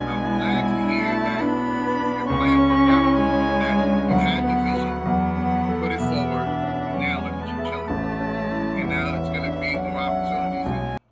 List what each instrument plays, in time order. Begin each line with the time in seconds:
Already playing: grand piano B1 D4, cello G#3, viola B3, violin G#5
0.25 grand piano E4
0.53 grand piano B2, viola E4
0.83 grand piano D4
0.98 cello A3, violin A5
1.12 grand piano E4
1.40 cello B3, grand piano D4, viola D4, violin B5
1.70 grand piano B4
2.01 grand piano D4
2.29 grand piano C#2, viola C#4, cello C#4, violin C#6
2.59 grand piano C#4
2.89 grand piano E4
3.17 grand piano C#3, cello G#3, violin G#5
3.49 grand piano C#4
3.80 grand piano D4
4.09 grand piano D2, cello F#3, viola B3, violin F#5
4.42 grand piano B3
4.74 grand piano F#4 B4
5.04 grand piano E2, cello F#3, viola B3, violin F#5
5.37 grand piano B3
5.69 grand piano A4
5.98 grand piano B2, cello E3, viola B3, violin E5
6.32 grand piano B3
6.47 viola D4
6.63 grand piano C#4
6.93 grand piano E2, cello F#3, viola C#4, violin F#5
7.18 cello G#3, violin G#5
7.26 grand piano B3
7.41 cello A3, viola B3, violin A5
7.58 grand piano G#4 E5
7.65 cello B3, violin B5
7.88 grand piano A1, cello A3, violin A5
8.20 grand piano C#4
8.52 grand piano E4
8.83 grand piano E2, cello E3, viola C#4, violin E5
9.14 grand piano C#4
9.45 grand piano D4
9.74 cello F#3, viola C#4, grand piano C#4, violin F#5
10.06 grand piano E5
10.36 grand piano C#4
10.65 grand piano B1, cello G#3, violin G#5